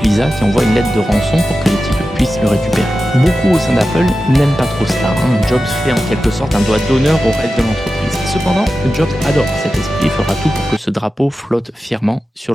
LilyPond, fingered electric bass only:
\new Staff \with { instrumentName = "Fingered electric bass" } { \clef bass \time 4/4 \key g \major \tempo 4 = 112 g,,2 g,,8 g,,4. | a,,2 a,,8 a,,4. | a,,2 a,,8 a,,8 b,,8 a,,8 | g,,2 g,,8 g,,4. |
g,,2 g,,8 g,,4. | }